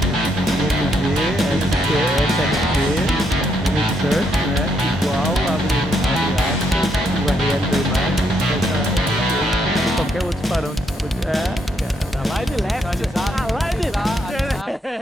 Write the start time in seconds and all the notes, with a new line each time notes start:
0.02 F#1 F#2, kick, ride
0.13 A1 A2
0.24 F#1 F#2, ride
0.36 F#1 F#2
0.47 F#1 F#2, snare, ride
0.59 F#1 F#2
0.70 F#1 F#2, kick, ride
0.82 F#1 F#2
0.93 F#1 F#2, kick, ride
1.04 F#1 F#2
1.16 B1 B2, ride
1.27 F#1 F#2
1.38 F#1 F#2, snare, ride
1.49 F#1 F#2
1.61 F#1 F#2, ride
1.73 F#1 F#2, kick
1.84 A1 A2, ride
1.95 B1 B2
2.07 ride
2.18 A1 A2, kick
2.29 snare, ride
2.40 F#1 F#2
2.52 E1 E2, snare
2.63 floor tom
2.74 F#1 F#2, kick, crash
2.86 F#1 F#2
2.97 F#1 F#2, ride
3.08 E2 E3, kick
3.19 F#1 F#2, snare, ride
3.31 F#1 F#2, kick
3.42 F#1 F#2, ride
3.54 F#1 F#2
3.66 F#1 F#2, kick, ride
3.77 A1 A2
3.88 F#1 F#2, ride
4.00 F#1 F#2
4.11 F#1 F#2, snare, ride
4.22 F#1 F#2
4.33 F#1 F#2, kick, ride
4.45 F#1 F#2
4.56 F#1 F#2, kick, ride
4.68 F#1 F#2
4.79 B1 B2, ride
4.90 F#1 F#2
5.02 F#1 F#2, snare, ride
5.13 F#1 F#2
5.24 F#1 F#2, ride
5.36 F#1 F#2, kick
5.47 F#1 F#2, ride
5.57 F#1 F#2
5.69 B1 B2, kick, ride
5.81 F#1 F#2
5.91 F#1 F#2, snare, ride
6.04 C2 C3, kick
6.14 E2 E3, ride
6.26 F#1 F#2
6.38 F#1 F#2, kick, crash
6.48 F#1 F#2
6.60 F#1 F#2, ride
6.72 E2 E3, kick
6.83 F#1 F#2, snare, ride
6.94 F#1 F#2, kick
7.05 F#1 F#2, ride
7.17 F#1 F#2
7.28 F#1 F#2, kick, ride
7.39 A1 A2
7.50 F#1 F#2, ride
7.62 F#1 F#2
7.73 F#1 F#2, snare, ride
7.84 F#1 F#2
7.94 F#1 F#2, kick, ride
8.07 F#1 F#2
8.17 F#1 F#2, kick, ride
8.29 F#1 F#2
8.40 B1 B2, ride
8.51 F#1 F#2
8.62 F#1 F#2, snare, ride
8.74 F#1 F#2
8.84 F#1 F#2, ride
8.96 F#1 F#2, kick
9.07 A1 A2, ride
9.18 B1 B2
9.30 ride
9.41 A1 A2
9.53 kick
9.63 F#1 F#2
9.75 E1 E2, snare
9.86 snare
9.97 F#1, kick, open hi-hat
10.09 F#1, kick
10.20 F#1, kick, open hi-hat
10.32 F#1, kick
10.44 A1, snare, open hi-hat
10.54 F#1, kick
10.65 muted fingered electric bass stroke, open hi-hat
10.77 F#1, kick
10.88 F#1, kick, open hi-hat
11.00 F#1, kick
11.11 B1, kick, open hi-hat
11.22 F#1, kick
11.34 F#1, snare, open hi-hat
11.45 F#1, kick
11.56 F#1, kick, open hi-hat
11.67 F#1, kick
11.78 B1, kick, open hi-hat
11.90 F#1, kick
12.01 F#1, kick, open hi-hat
12.12 F#1, kick
12.23 A1, snare, open hi-hat
12.36 F#1, kick
12.47 F#1, kick, open hi-hat
12.59 C#2, kick
12.70 F#1, kick, open hi-hat
12.81 F#1, kick
12.93 B1, kick, open hi-hat
13.04 F#1, kick
13.15 F#1, snare, open hi-hat
13.26 F#1, kick
13.38 F#1, kick, open hi-hat
13.49 F#1, kick
13.60 F#1, kick, open hi-hat
13.71 F#1, kick
13.83 F#1, kick, open hi-hat
13.94 F#1, kick
14.05 A1, snare, open hi-hat
14.17 F#1, kick
14.28 muted fingered electric bass stroke, open hi-hat
14.39 F#1, kick
14.50 F#1, kick, open hi-hat